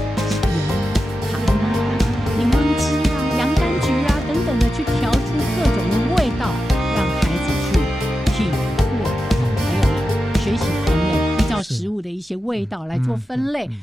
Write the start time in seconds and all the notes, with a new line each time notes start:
Already playing: G#1 G#2 G#3 C4 D#4 G#4 C5 D5 D#5 G#5 D#6
0.16 G#1 G#3 C4 D#4 G#4 C5, snare
0.30 snare
0.43 G1 G2 D3 G3 A#3 D4 G4 A4 G5 A5 A#5, kick, crash
0.69 G1 G3 A#3 D4 G4 A4 C5, floor tom, hi-hat pedal, open hi-hat
0.83 open hi-hat
0.95 G1 G2 D3 G3 A#3 D4 G4 A4 A#4, kick, snare, hi-hat pedal, open hi-hat
1.08 hi-hat pedal
1.21 G1 G3 A3 A#3 D4 G4 A4, hi-hat pedal, open hi-hat
1.48 G1 G3 A#3 D4 G4 A4 C5, kick, hi-hat pedal, open hi-hat
1.74 G1 G3 A#3 D4 G4 A4 A#4, hi-hat pedal, open hi-hat
2.00 G1 G2 D3 G3 A#3 D4 G4 A4 A#4, kick, snare, hi-hat pedal, open hi-hat
2.13 floor tom
2.25 G1 G3 A#3 D4 G4 A4, floor tom, hi-hat pedal, open hi-hat
2.52 D#2 D#3 G3 A#3 D#4 G4 A#4 G5 A#5 D#6, kick, hi-hat pedal, open hi-hat
2.78 D#2 A#3 D#4 G4 A#4, floor tom, hi-hat pedal, open hi-hat
2.92 open hi-hat
3.04 D#2 D#3 G3 A#3 D#4 G4 A#4, kick, snare, hi-hat pedal, open hi-hat
3.18 hi-hat pedal
3.30 D#2 A#3 D#4 G4 A#4, hi-hat pedal, open hi-hat
3.56 D#2 G3 A#3 C4 D#4 G4 A#4, kick, hi-hat pedal, open hi-hat
3.82 D#2 A#3 D#4 G4 A#4 C5, hi-hat pedal, open hi-hat
4.08 D#2 D#3 G3 A#3 D#4 G4 A#4 C5, kick, snare, hi-hat pedal, open hi-hat
4.22 floor tom
4.34 A#1 A#2 F3 A#3 D4 F4 A#4 F5 D6, floor tom, hi-hat pedal, open hi-hat
4.60 A#2 D3 F3 A#3 D4 A#4, kick, hi-hat pedal, open hi-hat
4.87 A#1 F3 A#3 D4 F4 A#4, floor tom, hi-hat pedal, open hi-hat
5.00 open hi-hat
5.13 A#1 A#2 D3 F3 A#3 D4 F4 G4 A#4, kick, snare, hi-hat pedal, open hi-hat
5.26 hi-hat pedal
5.39 A#1 F3 A3 A#3 D4 F4 A4 A#4, floor tom, hi-hat pedal, open hi-hat
5.52 open hi-hat
5.65 A#1 F3 A#3 D4 F4 A#4, kick, hi-hat pedal, open hi-hat
5.78 hi-hat pedal
5.91 A#1 F3 A#3 D4 F4 A#4, hi-hat pedal, open hi-hat
6.17 A#2 D3 F3 A#3 D4 F4 G4 A#4, kick, snare, hi-hat pedal, open hi-hat
6.31 floor tom
6.42 A#1 F3 A#3 D4 F4 A#4, floor tom, hi-hat pedal, open hi-hat
6.69 C2 C3 G3 C4 D#4 G4 C5 G5 D#6, kick, hi-hat pedal, open hi-hat
6.95 C2 C4 D#4 G4 A#4, floor tom, hi-hat pedal, open hi-hat
7.09 open hi-hat
7.21 C2 C3 G3 C4 D4 D#4 F4 G4, kick, snare, hi-hat pedal, open hi-hat
7.35 hi-hat pedal
7.47 C2 C4 D#4 G4, floor tom, hi-hat pedal, open hi-hat
7.73 C2 G3 C4 D#4 G4 A4, kick, hi-hat pedal, open hi-hat
8.00 C2 C4 D#4 G4 A4, hi-hat pedal, open hi-hat
8.25 C2 C3 G3 C4 D#4 F4 G4, kick, snare, hi-hat pedal, open hi-hat
8.40 floor tom
8.52 C2 C4 D#4 G4, floor tom, hi-hat pedal, open hi-hat
8.78 G1 G2 D3 G3 A#3 D4 G4 A4 G5 A5 A#5, kick, hi-hat pedal, open hi-hat
9.04 G1 G3 A#3 D4 G4 A4 C5, floor tom, hi-hat pedal, open hi-hat
9.18 open hi-hat
9.30 G1 G2 D3 G3 A#3 D4 G4 A4 A#4, kick, snare, hi-hat pedal, open hi-hat
9.44 hi-hat pedal
9.56 G1 G3 A#3 D4 G4 A4 C5, floor tom, hi-hat pedal, open hi-hat
9.71 open hi-hat
9.82 G1 G3 A#3 C4 D4 G4 A4 A#4, kick, hi-hat pedal, open hi-hat
9.96 hi-hat pedal
10.08 G1 G3 A#3 D4 G4 A4, hi-hat pedal, open hi-hat
10.34 G1 G2 D3 G3 A#3 D4 G4 A4, kick, snare, hi-hat pedal, open hi-hat
10.48 floor tom
10.60 G1 G3 A#3 D4 G4 A4 C5, floor tom, hi-hat pedal, open hi-hat
10.86 D#2 D#3 G3 A#3 D#4 G4 A#4 G5 A#5 D#6, kick, hi-hat pedal, open hi-hat
11.12 D#2 A#3 D#4 G4 A#4, floor tom, hi-hat pedal, open hi-hat
11.38 D#2 D#3 G3 A#3 D#4 G4 A#4, kick, snare, hi-hat pedal, open hi-hat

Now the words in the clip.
盐呐、糖啊、柠檬汁啦、洋甘菊啊等等的，去调出各种的味道，让孩子去。体会哦，还有呢，学习分类，依照食物的一些味道来做分类，